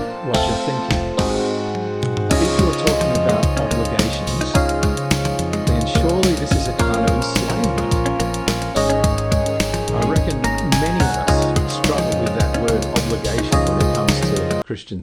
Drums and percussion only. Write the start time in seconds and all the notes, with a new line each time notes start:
0.35 kick, snare, crash
0.91 kick, snare
1.19 kick, snare, crash
1.75 high tom
2.03 mid tom
2.17 floor tom
2.31 kick, closed hi-hat, crash, tambourine
2.45 closed hi-hat
2.59 kick, closed hi-hat, tambourine
2.73 closed hi-hat
2.87 snare, closed hi-hat, tambourine
3.01 closed hi-hat, tambourine
3.15 closed hi-hat
3.29 closed hi-hat, tambourine
3.43 kick, closed hi-hat, tambourine
3.57 closed hi-hat
3.71 closed hi-hat, tambourine
3.85 closed hi-hat
3.99 snare, closed hi-hat, tambourine
4.13 closed hi-hat
4.27 open hi-hat, tambourine
4.41 closed hi-hat
4.55 kick, closed hi-hat, tambourine
4.69 closed hi-hat
4.83 kick, closed hi-hat, tambourine
4.97 closed hi-hat, tambourine
5.11 snare, closed hi-hat, tambourine
5.25 closed hi-hat, tambourine
5.39 closed hi-hat
5.53 closed hi-hat, tambourine
5.67 kick, closed hi-hat, tambourine
5.81 closed hi-hat
5.95 kick, closed hi-hat, tambourine
6.09 closed hi-hat, tambourine
6.23 snare, closed hi-hat, tambourine
6.37 closed hi-hat
6.51 kick, open hi-hat, tambourine
6.65 closed hi-hat, tambourine
6.79 kick, closed hi-hat, tambourine
6.94 closed hi-hat
7.07 kick, closed hi-hat, tambourine
7.21 closed hi-hat, tambourine
7.35 snare, closed hi-hat, tambourine
7.50 closed hi-hat, tambourine
7.64 closed hi-hat
7.78 closed hi-hat, tambourine
7.91 kick, closed hi-hat, tambourine
8.06 closed hi-hat
8.20 closed hi-hat, tambourine
8.33 closed hi-hat, tambourine
8.48 snare, closed hi-hat, tambourine
8.62 closed hi-hat
8.76 open hi-hat, tambourine
8.90 closed hi-hat
9.04 kick, closed hi-hat, tambourine
9.18 closed hi-hat
9.32 kick, closed hi-hat, tambourine
9.46 closed hi-hat, tambourine
9.60 snare, closed hi-hat, tambourine
9.74 closed hi-hat, tambourine
9.88 closed hi-hat
10.02 closed hi-hat, tambourine
10.16 kick, closed hi-hat, tambourine
10.30 closed hi-hat
10.44 closed hi-hat, tambourine
10.58 closed hi-hat, tambourine
10.72 snare, closed hi-hat, tambourine
10.86 closed hi-hat
11.00 kick, open hi-hat, tambourine
11.14 closed hi-hat, tambourine
11.28 kick, closed hi-hat, tambourine
11.42 closed hi-hat
11.56 kick, closed hi-hat, tambourine
11.70 closed hi-hat, tambourine
11.84 snare, closed hi-hat, tambourine
11.98 closed hi-hat, tambourine
12.12 closed hi-hat
12.26 closed hi-hat, tambourine
12.40 kick, closed hi-hat, tambourine
12.54 closed hi-hat
12.68 closed hi-hat, tambourine
12.82 closed hi-hat, tambourine
12.96 snare, closed hi-hat, tambourine
13.10 closed hi-hat
13.24 open hi-hat, tambourine
13.38 closed hi-hat, tambourine
13.52 kick, closed hi-hat, tambourine
13.67 closed hi-hat
13.80 kick, closed hi-hat, tambourine
13.94 closed hi-hat, tambourine
14.08 snare, closed hi-hat, tambourine
14.22 closed hi-hat, tambourine
14.36 closed hi-hat
14.50 closed hi-hat, tambourine